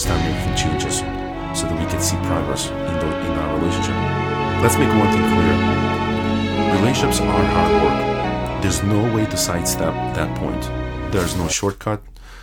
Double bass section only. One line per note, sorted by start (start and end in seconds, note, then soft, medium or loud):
0.04 0.82 F#1 medium
0.93 1.69 F#1 medium
1.78 2.54 F#1 medium
2.65 3.45 F#1 medium
3.55 4.31 F#1 loud
4.40 5.16 F#1 loud
5.25 6.01 F#1 loud
6.11 6.85 F#1 medium
6.95 7.70 B1 loud
7.80 8.56 B1 medium
8.67 9.44 B1 medium
9.54 10.35 B1 medium
10.45 11.27 B1 medium
11.38 11.53 B1 medium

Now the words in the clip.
start making changes so that we could see progress in the in our relationship. Let's make one thing clear relationships are hard work. There's no way to sidestep that point. There's no shortcut.